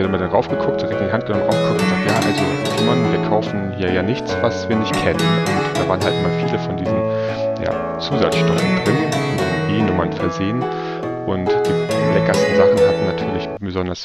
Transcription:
0.04 0.89 E2 medium
0.49 1.18 F#3 soft
0.49 1.18 G#3 soft
0.49 1.18 E4 soft
0.92 1.75 B2 medium
1.33 1.68 F#3 soft
1.33 1.68 G#3 soft
1.33 1.69 E4 medium
1.48 1.75 E3 medium
1.48 1.77 G#4 medium
1.75 2.58 D3 medium
1.75 2.04 F#3 medium
1.75 2.07 A4 medium
2.06 2.12 D3 medium
2.06 2.14 F#4 medium
2.14 2.19 C#3 medium
2.14 2.21 E4 medium
2.19 2.33 D3 medium
2.19 2.87 D4 soft
2.19 2.87 E4 soft
2.19 2.86 F#4 medium
2.19 2.35 F#4 medium
2.35 2.60 C#3 medium
2.35 2.62 E4 medium
2.61 3.43 A2 medium
2.61 2.67 E3 medium
2.65 2.74 D3 medium
2.65 2.70 G#4 medium
2.70 2.76 F#4 medium
2.76 3.22 E3 medium
2.76 3.22 G#4 medium
3.04 3.37 D4 soft
3.04 3.38 E4 soft
3.04 3.38 F#4 medium
3.46 4.28 B2 medium
3.87 4.55 A3 soft
3.87 4.56 B3 soft
3.87 4.56 D4 medium
4.29 5.11 F#2 medium
4.71 5.06 A3 soft
4.71 5.05 B3 soft
4.71 5.06 D4 medium
4.90 5.02 D3 medium
4.90 5.00 F#4 medium
5.14 5.98 E3 medium
5.14 5.42 E3 medium
5.19 5.46 G#4 medium
5.45 5.71 D3 medium
5.45 5.71 F#4 medium
5.56 6.26 B3 soft
5.56 6.26 E4 soft
5.56 6.26 G#4 soft
5.75 5.87 C#3 medium
5.75 5.82 E4 medium
6.00 6.85 B2 medium
6.00 6.63 E3 medium
6.00 6.62 G#4 medium
6.42 6.77 B3 soft
6.42 6.78 E4 soft
6.42 6.78 G#4 soft
6.85 7.69 A2 medium
7.28 7.96 A3 soft
7.28 7.96 B3 soft
7.28 7.97 C#4 soft
7.71 8.53 E2 medium
8.11 8.46 A3 soft
8.11 8.47 B3 soft
8.11 8.47 C#4 medium
8.32 8.56 E3 medium
8.32 8.58 G#4 medium
8.56 9.37 B2 medium
8.56 8.83 F#3 medium
8.56 8.85 A4 medium
8.84 9.10 D#3 medium
8.84 9.12 F#4 medium
8.98 9.64 A3 soft
8.98 9.65 B3 soft
8.98 9.65 D#4 soft
9.12 9.38 C#3 medium
9.12 9.38 E4 medium
9.38 10.19 F#2 medium
9.38 9.98 D#3 medium
9.38 9.97 F#4 medium
9.79 10.13 A3 medium
9.79 10.14 B3 soft
9.79 10.13 D#4 medium
10.19 11.01 E3 medium
10.61 11.29 E4 soft
10.61 11.29 F#4 soft
10.61 11.29 G#4 medium
11.03 11.86 B2 medium
11.46 11.81 E4 soft
11.46 11.81 F#4 soft
11.46 11.81 G#4 medium
11.64 11.89 E3 medium
11.64 11.90 G#4 medium
11.89 12.74 A2 medium
11.89 12.31 E3 medium
11.89 12.02 G#4 medium
12.02 12.33 A4 medium
12.33 13.02 E3 soft
12.33 12.74 G#3 medium
12.33 13.03 B3 soft
12.33 13.03 C#4 soft
12.33 12.77 B4 medium
12.75 13.57 E2 medium
12.75 13.37 E3 medium
12.75 13.38 A4 medium
13.20 13.54 A3 soft
13.20 13.55 B3 soft
13.20 13.55 C#4 soft

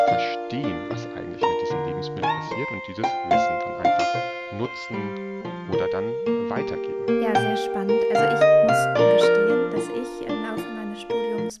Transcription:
0.00 0.62 D4 medium
0.00 0.11 F4 medium
0.00 1.40 A#4 medium
0.07 0.84 F3 medium
0.07 0.86 F5 loud
0.11 0.91 F4 medium
0.63 2.48 D4 medium
0.90 1.65 A#2 medium
0.90 2.48 F4 medium
1.41 2.47 A#4 medium
1.41 2.21 A#5 loud
1.70 2.22 D3 medium
2.22 2.50 D#3 medium
2.22 3.01 A#5 medium
2.51 3.25 F3 medium
2.51 3.31 C5 medium
3.04 3.84 F4 medium
3.04 3.30 G5 medium
3.31 4.07 A3 medium
3.31 4.13 C5 medium
3.31 3.83 F5 loud
3.85 3.99 D4 medium
3.85 6.22 F5 loud
3.99 5.74 F4 soft
4.14 4.88 C3 medium
4.14 4.63 C5 medium
4.64 5.70 C5 medium
4.93 5.44 G3 medium
5.45 5.73 F3 medium
5.72 6.47 D#3 medium
5.72 7.86 A#4 medium
6.26 7.07 A#3 medium
6.56 7.30 G3 medium
6.56 7.35 G4 medium
7.08 8.96 A#3 medium
7.35 8.10 A#2 medium
7.35 8.93 G4 medium
7.35 8.13 G5 loud
7.89 8.93 A#4 medium
8.15 8.68 D3 medium
8.15 8.41 F5 loud
8.41 8.67 D#5 loud
8.68 8.96 C3 medium
8.68 8.94 F5 medium
8.95 9.71 A#2 medium
8.95 9.76 F3 medium
8.95 9.48 D4 medium
8.95 9.77 F4 medium
8.95 11.08 A#4 medium
8.95 9.21 D5 loud
9.23 10.80 A#4 medium
9.50 10.28 D4 medium
9.76 10.51 F3 medium
9.76 10.58 F4 medium
10.29 11.50 D4 medium
10.57 11.32 F3 medium
10.57 11.50 F4 medium
11.10 11.50 A#4 medium
11.38 11.50 F3 medium

